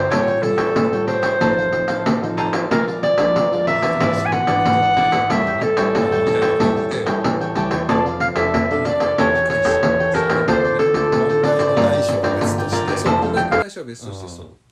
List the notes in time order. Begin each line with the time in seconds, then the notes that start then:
Already playing: C5
0.10 A1 A2 G3 C#4 F4 G4 A4 C#5 G5, pandeiro
0.27 A4 C#5 G5, pandeiro
0.42 G3 C#4 F4 A4, muted cavaquinho stroke, pandeiro
0.57 A1 A4 C#5 G5, pandeiro
0.76 A2, pandeiro
0.92 G3 C#4 F4 A4 C#5 G5, pandeiro
1.07 G4 A4 C5 C#5 G5, pandeiro
1.22 A1 A4 C#5 G5, pandeiro
1.40 A1 A2 F3 C4 D#4 A4 C5 F5, pandeiro
1.57 A4 C5 F5, pandeiro
1.71 F3 C4 D#4, muted cavaquinho stroke, pandeiro
1.88 A1 A4 C5 F5, pandeiro
2.05 A1 A2, pandeiro
2.22 F3 C4 D#4 A4 C5 F5, pandeiro
2.37 D#4 A4 C5 F5, pandeiro
2.53 A1 A4 C5 F5, pandeiro
2.70 A#1 A#2 F3 G#3 D4 G#4 A#4 D5 F5, pandeiro
2.88 A#4 D5 F5, pandeiro
3.03 D5, muted cavaquinho stroke, pandeiro
3.17 A#1 F3 G#3 D4 A#4 D5 F5, pandeiro
3.35 F2 A#2, pandeiro
3.52 F3 G#3 D4 A#4 D5 F5, pandeiro
3.67 G#4 A#4 D5 E5 F5, pandeiro
3.82 A#1 E3 B3 D4 A#4 D5 F5, pandeiro
4.00 G#1 G#2 E4 G#4 B4 D5, pandeiro
4.17 G#4 B4 D5, pandeiro
4.26 G#5
4.32 F#5, muted cavaquinho stroke, pandeiro
4.47 G#1 E3 B3 D4 G#4 B4 D5, pandeiro
4.65 G#1 G#2, pandeiro
4.82 G#4 B4 D5, pandeiro
4.97 E3 B3 D4 E4 G#4 B4 D5, pandeiro
5.12 G#1 G#4 B4 D5, pandeiro
5.30 A1 A2 G3 C#4 E4 G4 A4 C#5 E5 G5, pandeiro
5.47 A4 C#5 G5, pandeiro
5.61 A4, muted cavaquinho stroke, pandeiro
5.77 A1 G3 C#4 E4 A4 C#5 G5, pandeiro
5.95 A2 E3, pandeiro
6.11 G3 C#4 E4 A4 C#5 G5, pandeiro
6.26 G4 A4 C#5 G5, pandeiro
6.42 A1 A4 C#5 G5, pandeiro
6.59 E2 A2 G3 C#4 E4 G4 A4 C#5 G5, pandeiro
6.76 A4 C#5 G5, pandeiro
6.91 muted cavaquinho stroke, pandeiro
7.06 A1 G3 C#4 E4 A4 C#5 G5, pandeiro
7.24 A1 E3, pandeiro
7.41 A4 C#5 G5, pandeiro
7.55 C#2 G3 C#4 E4 G4 A4 C#5 G5, pandeiro
7.71 E2 A4 C#5 G5, pandeiro
7.89 F1 F3 C4 D4 A4 D5 F5, pandeiro
8.06 A4 D5 F5, pandeiro
8.20 F5, muted cavaquinho stroke, pandeiro
8.36 F1 C4 D4 A4 D5 E5, pandeiro
8.54 F2 C3, pandeiro
8.71 C4 D4 A4 D5 F5, pandeiro
8.85 D4 A4 D5 F5, pandeiro
9.00 F1 A4 D5 F5, pandeiro
9.18 E1 E3 C#4 E4 G4 A4 C#5 G5, pandeiro
9.35 A4 C#5 G5, pandeiro
9.50 C#5, muted cavaquinho stroke, pandeiro
9.65 E1 C#4 G4 A4 C#5 G5, pandeiro
9.83 E1 E3, pandeiro
10.00 A4 C#5 G5, pandeiro
10.14 C#4 E4 G4 A4 A#4 C#5 G5, pandeiro
10.29 A1 A4 C#5 G5, pandeiro
10.47 D2 D3 C4 F4 A4 C5 D5, pandeiro
10.64 A4 C5 D5, pandeiro
10.79 A4, muted cavaquinho stroke, pandeiro
10.94 D2 C4 F4 A4 C5 D5, pandeiro
11.12 A2 D3, pandeiro
11.29 C4 F4 A4 C5 D5, pandeiro
11.43 F4 A4 C5 D5, pandeiro
11.58 G#1 A4 C5 D5, pandeiro
11.76 G1 G3 D4 F4 A#4 D5 G5, pandeiro
11.93 A#4 D5 G5, pandeiro
12.08 muted cavaquinho stroke, pandeiro
12.23 G1 D4 F4 A#4 D5 G5, pandeiro
12.41 G1 D3, pandeiro
12.58 A#4 D5 G5, pandeiro
12.72 D4 F4 A#4 D5 G5, pandeiro
12.87 G1 A#4 D5 G5, pandeiro
13.05 F1 F3 C4 D4 E4 A4 C5 F5, pandeiro
13.22 A4 C5 F5, pandeiro
13.37 G5, muted cavaquinho stroke, pandeiro
13.51 F1 C4 E4 A4 C5 F5, pandeiro